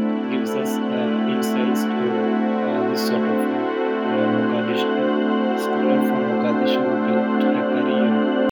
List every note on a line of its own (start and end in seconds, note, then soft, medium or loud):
0.00 8.49 A3 medium
0.00 8.49 C4 medium
0.00 8.49 D4 medium
0.00 8.49 E4 medium
0.00 8.49 F#4 medium
0.00 8.49 F#5 medium
0.56 8.49 C5 medium